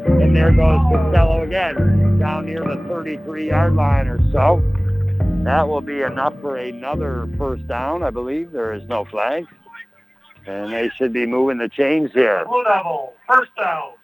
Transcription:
0.05 0.47 D#2 medium
0.05 1.74 F3 medium
0.05 1.75 G3 soft
0.05 1.75 C4 medium
0.05 0.88 C5 medium
0.05 closed hi-hat medium
0.48 1.13 D#2 medium
0.48 kick medium
0.48 closed hi-hat medium
0.91 1.73 A#4 medium
0.91 cross-stick loud
0.91 closed hi-hat medium
1.16 kick medium
1.34 open hi-hat soft
1.76 2.18 G1 loud
1.76 3.46 F3 medium
1.76 3.46 G#3 soft
1.76 3.46 B3 medium
1.76 2.60 D5 loud
1.76 closed hi-hat medium
2.05 cross-stick soft
2.21 closed hi-hat medium
2.44 closed hi-hat soft
2.62 3.51 D5 loud
2.62 closed hi-hat medium
2.66 cross-stick loud
3.07 closed hi-hat medium
3.48 3.90 G1 medium
3.48 5.17 D#3 medium
3.48 5.17 A#3 soft
3.48 5.18 D4 medium
3.48 4.37 C5 medium
3.48 closed hi-hat medium
3.91 4.32 G#1 medium
3.91 kick medium
3.91 closed hi-hat medium
4.19 kick medium
4.34 4.76 G1 medium
4.34 5.23 A#4 medium
4.34 cross-stick loud
4.34 closed hi-hat medium
4.59 kick medium
4.77 5.18 G1 medium
4.77 closed hi-hat medium
5.20 5.61 F2 loud
5.20 5.81 G3 medium
5.20 5.81 A#3 soft
5.20 5.82 D#4 medium
5.20 6.09 D#5 loud
5.20 kick loud
5.20 closed hi-hat medium
5.48 cross-stick soft
5.64 closed hi-hat medium
5.87 closed hi-hat soft
6.05 6.87 D5 medium
6.05 cross-stick loud
6.05 closed hi-hat medium
6.50 closed hi-hat medium
6.92 7.33 D#2 medium
6.92 7.53 G3 soft
6.92 7.53 C4 medium
6.92 7.53 F4 medium
6.92 7.74 C5 medium
6.92 closed hi-hat medium
7.33 7.99 D#2 medium
7.33 kick medium
7.33 closed hi-hat medium
7.77 8.59 A#4 medium
7.77 cross-stick loud
7.77 closed hi-hat medium
8.02 kick medium
8.19 closed hi-hat medium
8.63 9.04 G1 medium
8.63 10.31 G#3 medium
8.63 10.32 B3 soft
8.63 10.32 F4 medium
8.63 9.91 D5 medium
8.63 closed hi-hat medium
8.91 cross-stick soft
9.07 closed hi-hat medium
9.29 closed hi-hat soft
9.48 cross-stick loud
9.48 closed hi-hat medium
9.92 10.36 D5 medium
9.92 closed hi-hat medium
10.18 closed hi-hat soft
10.35 10.76 G1 medium
10.35 11.61 D3 medium
10.35 11.60 D#3 medium
10.35 11.61 A#3 soft
10.35 11.17 D#5 medium
10.35 closed hi-hat medium
10.76 11.18 G#1 medium
10.76 kick medium
10.76 closed hi-hat medium
11.03 kick medium
11.03 closed hi-hat soft
11.22 11.61 G1 medium
11.22 cross-stick loud
11.22 closed hi-hat medium
11.45 kick medium
11.62 12.04 F1 medium
11.62 closed hi-hat medium
11.88 closed hi-hat soft

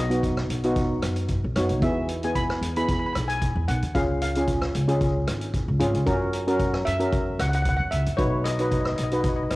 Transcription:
0.00 0.46 B1 medium
0.00 0.99 D#5 medium
0.10 0.42 B3 medium
0.10 0.42 D#4 medium
0.10 0.42 F#4 medium
0.10 closed hi-hat medium
0.23 kick medium
0.23 closed hi-hat medium
0.37 cross-stick medium
0.50 0.99 B1 medium
0.50 closed hi-hat medium
0.64 1.19 B3 medium
0.64 1.19 D#4 medium
0.64 1.19 F#4 medium
0.64 closed hi-hat medium
0.76 kick medium
0.76 closed hi-hat medium
1.02 1.40 F#2 medium
1.02 cross-stick medium
1.02 closed hi-hat medium
1.16 closed hi-hat medium
1.28 kick medium
1.28 closed hi-hat medium
1.44 1.55 B1 medium
1.56 1.69 F#2 medium
1.56 1.73 B3 medium
1.56 1.73 D#4 medium
1.56 1.73 F#4 medium
1.56 1.83 C#5 medium
1.56 cross-stick medium
1.56 closed hi-hat medium
1.69 1.82 B1 medium
1.69 closed hi-hat medium
1.82 2.58 E2 medium
1.82 2.06 B3 medium
1.82 2.07 E4 medium
1.82 2.07 G#4 medium
1.82 2.24 E5 medium
1.82 kick loud
1.82 closed hi-hat medium
2.09 closed hi-hat medium
2.23 2.55 B3 medium
2.23 2.55 E4 medium
2.23 2.55 G#4 medium
2.23 2.36 G#5 medium
2.23 closed hi-hat medium
2.35 2.76 B5 medium
2.35 kick medium
2.35 closed hi-hat medium
2.50 cross-stick medium
2.61 3.11 E2 medium
2.61 closed hi-hat medium
2.76 3.39 B3 medium
2.76 3.40 E4 medium
2.76 3.39 G#4 medium
2.76 2.83 B5 medium
2.76 closed hi-hat medium
2.84 2.90 B5 medium
2.88 2.98 B5 medium
2.88 kick loud
2.88 closed hi-hat medium
2.99 3.05 B5 medium
3.06 3.12 B5 medium
3.13 3.53 B1 medium
3.13 3.21 B5 medium
3.13 cross-stick medium
3.13 closed hi-hat medium
3.28 3.68 G#5 medium
3.28 closed hi-hat medium
3.42 kick medium
3.42 closed hi-hat medium
3.55 3.67 E2 medium
3.68 3.81 B1 medium
3.68 3.92 F#5 medium
3.68 closed hi-hat medium
3.82 3.95 D#2 medium
3.82 closed hi-hat medium
3.95 4.70 C#2 medium
3.95 4.18 C#4 medium
3.95 4.19 F4 medium
3.95 4.19 G#4 medium
3.95 4.07 F5 medium
3.95 kick medium
3.95 closed hi-hat medium
4.21 4.71 F5 medium
4.21 closed hi-hat medium
4.35 4.67 C#4 medium
4.35 4.67 F4 medium
4.35 4.67 G#4 medium
4.35 closed hi-hat medium
4.47 kick medium
4.47 closed hi-hat medium
4.62 cross-stick medium
4.75 5.24 C#2 medium
4.75 closed hi-hat medium
4.88 5.43 C#4 medium
4.88 5.43 F4 medium
4.88 5.44 G#4 medium
4.88 closed hi-hat medium
5.01 kick medium
5.01 closed hi-hat medium
5.27 5.65 G#1 medium
5.27 cross-stick medium
5.27 closed hi-hat medium
5.41 closed hi-hat medium
5.54 kick medium
5.54 closed hi-hat medium
5.68 5.79 C#2 medium
5.79 5.93 G#1 medium
5.79 5.96 C#4 medium
5.79 5.96 F4 medium
5.79 5.96 G#4 medium
5.79 closed hi-hat medium
5.94 6.09 C#2 medium
5.94 closed hi-hat medium
6.06 6.82 F#2 medium
6.06 6.30 C#4 medium
6.06 6.30 F#4 medium
6.06 6.30 A#4 medium
6.06 kick loud
6.06 closed hi-hat medium
6.33 closed hi-hat medium
6.48 6.79 C#4 medium
6.48 6.79 F#4 medium
6.48 6.79 A#4 medium
6.48 closed hi-hat medium
6.60 kick medium
6.60 closed hi-hat soft
6.74 cross-stick medium
6.85 7.36 F#2 medium
6.85 7.40 E5 medium
6.85 closed hi-hat medium
7.00 7.63 C#4 medium
7.00 7.63 F#4 medium
7.00 7.63 A#4 medium
7.00 closed hi-hat medium
7.13 kick loud
7.13 closed hi-hat medium
7.39 7.77 C#2 medium
7.39 7.48 F#5 medium
7.39 cross-stick medium
7.39 closed hi-hat medium
7.49 7.54 F#5 medium
7.49 closed hi-hat medium
7.55 7.61 F#5 medium
7.63 7.68 F#5 medium
7.63 kick medium
7.63 closed hi-hat medium
7.69 7.76 F#5 medium
7.77 7.91 F#2 medium
7.77 7.85 F#5 medium
7.91 8.06 C#2 medium
7.91 8.19 E5 medium
7.91 closed hi-hat medium
8.06 8.20 F#2 medium
8.06 closed hi-hat medium
8.17 8.94 B1 medium
8.17 8.42 D#4 medium
8.17 8.43 F#4 medium
8.17 8.43 B4 medium
8.17 8.45 C#5 medium
8.17 kick loud
8.17 closed hi-hat medium
8.44 8.50 D#5 medium
8.44 cross-stick medium
8.44 closed hi-hat medium
8.51 8.58 D#5 medium
8.59 8.91 D#4 medium
8.59 8.91 F#4 medium
8.59 8.91 B4 medium
8.59 8.64 D#5 medium
8.59 closed hi-hat medium
8.65 8.72 D#5 medium
8.71 8.80 D#5 medium
8.71 kick medium
8.71 closed hi-hat medium
8.81 8.88 D#5 soft
8.85 8.95 D#5 medium
8.85 cross-stick medium
8.96 9.48 B1 medium
8.96 9.02 D#5 soft
8.96 closed hi-hat medium
9.03 9.12 D#5 medium
9.11 9.55 D#4 medium
9.11 9.55 F#4 medium
9.11 9.55 B4 medium
9.11 9.20 D#5 soft
9.11 closed hi-hat medium
9.21 9.28 D#5 soft
9.21 kick loud
9.21 closed hi-hat medium
9.29 9.35 D#5 soft
9.36 9.42 D#5 medium
9.43 9.49 D#5 soft
9.50 9.55 B1 medium
9.50 9.55 D#5 medium
9.50 cross-stick medium
9.50 closed hi-hat medium

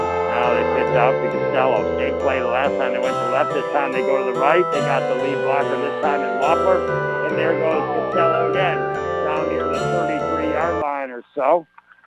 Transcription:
0.00 0.40 F2 medium
0.00 0.43 F2 medium
0.00 3.02 C4 soft
0.00 3.03 E4 soft
0.00 2.20 A4 loud
0.00 3.04 A4 soft
0.00 2.19 C5 medium
0.43 0.84 E2 medium
0.43 0.87 E2 medium
0.87 1.28 D2 medium
0.87 1.31 D2 medium
1.31 1.72 C2 medium
1.31 1.75 C2 medium
1.76 2.19 E2 medium
1.76 2.16 E2 medium
2.20 2.63 F2 medium
2.20 2.61 F2 medium
2.20 2.66 D5 medium
2.64 3.04 G2 medium
2.64 3.07 G2 medium
2.64 3.09 C5 medium
3.03 4.71 C4 soft
3.03 4.72 E4 soft
3.03 4.72 G4 soft
3.08 3.53 C3 medium
3.08 3.47 C3 soft
3.08 3.51 E5 medium
3.50 3.89 E3 soft
3.50 3.93 E3 medium
3.50 3.95 D5 medium
3.93 4.31 G3 soft
3.93 4.34 G3 medium
3.93 4.14 C5 medium
4.14 4.37 D5 medium
4.35 4.73 E3 soft
4.35 4.78 E3 medium
4.35 4.77 E5 medium
4.72 6.39 B3 soft
4.72 6.40 D4 soft
4.72 6.41 F4 soft
4.72 4.98 D5 medium
4.77 5.15 D3 soft
4.77 5.06 D3 medium
4.77 5.63 B4 medium
4.98 5.20 C5 medium
5.18 5.62 C3 medium
5.18 5.58 C3 soft
5.18 5.60 B4 medium
5.61 6.04 B2 medium
5.61 6.00 B2 soft
5.61 6.45 A4 medium
5.61 6.04 D5 medium
6.03 6.45 G2 soft
6.03 6.42 G2 soft
6.03 6.47 F5 medium
6.42 6.84 E2 soft
6.42 6.87 E2 medium
6.42 9.73 C4 soft
6.42 9.74 E4 soft
6.42 7.28 G4 medium
6.42 6.66 E5 medium
6.67 6.76 C5 medium
6.87 7.28 D2 medium
6.87 7.26 D2 soft
6.87 7.32 B4 medium
7.29 7.70 C2 medium
7.29 7.67 C2 soft
7.29 8.11 A4 medium
7.29 7.73 C5 medium
7.71 8.12 C2 medium
7.71 8.09 C2 soft
7.71 8.14 D5 medium
8.12 8.50 C2 soft
8.12 8.53 C2 medium
8.12 9.75 G4 medium
8.12 8.33 E5 medium
8.34 8.43 F5 medium
8.54 8.92 D2 soft
8.54 8.95 D2 medium
8.54 8.98 G5 medium
8.95 9.33 F2 soft
8.95 9.36 F2 medium
8.95 9.39 D5 medium
9.37 9.74 E2 soft
9.37 9.78 E2 medium
9.37 9.58 C5 medium
9.59 9.80 E5 medium
9.74 10.16 A3 soft
9.74 10.82 D4 soft
9.74 10.82 F4 soft
9.78 10.16 D2 soft
9.78 10.19 D2 medium
9.78 10.82 A4 medium
9.78 10.20 F5 medium
10.20 10.57 E2 soft
10.20 10.61 E2 medium
10.20 10.40 E5 medium
10.41 10.61 C5 medium
10.61 10.82 F2 soft
10.61 10.82 F2 medium
10.61 10.82 D5 medium

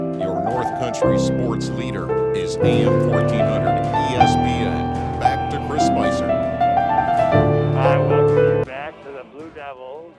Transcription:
0.00 1.03 E3 soft
0.00 1.06 C4 soft
0.00 1.04 G4 soft
0.00 1.02 C5 medium
0.00 0.21 D5 soft
0.00 0.21 E5 soft
0.00 0.35 F5 medium
0.21 0.37 E5 medium
0.35 0.48 F5 soft
0.46 0.57 G5 soft
0.56 0.65 A5 soft
0.65 0.74 G5 soft
0.73 0.82 F5 soft
0.81 0.92 E5 soft
0.91 1.03 D5 soft
1.02 2.58 C2 soft
1.02 2.58 C3 medium
1.02 2.57 E3 soft
1.02 2.58 G3 soft
1.02 2.58 G4 soft
1.02 2.09 C5 medium
2.09 2.61 A4 medium
2.60 4.17 D1 soft
2.60 4.17 D2 soft
2.60 4.17 F3 soft
2.60 4.17 B3 soft
2.60 4.17 F4 soft
2.60 2.87 B4 medium
2.87 3.14 C5 medium
3.13 3.40 D5 medium
3.39 3.67 E5 medium
3.67 3.94 F5 medium
3.94 4.20 A5 medium
4.17 7.29 E2 medium
4.17 5.24 G5 medium
4.22 7.31 E1 soft
5.25 5.78 G5 medium
5.78 7.31 G3 soft
5.78 7.31 C4 soft
5.78 7.32 E4 soft
5.78 6.05 F5 medium
6.03 6.30 D5 medium
6.29 6.61 E5 medium
6.61 6.78 F5 medium
6.77 6.90 G5 medium
6.89 6.99 A5 medium
6.98 7.09 G5 medium
7.08 7.21 F5 medium
7.19 7.34 E5 medium
7.32 8.64 D1 medium
7.32 8.64 D2 medium
7.32 8.64 A3 soft
7.32 8.64 D4 soft
7.32 8.64 F4 soft
7.32 7.86 D5 medium
7.85 8.12 C5 medium
8.10 8.37 A4 medium
8.37 8.64 B4 medium

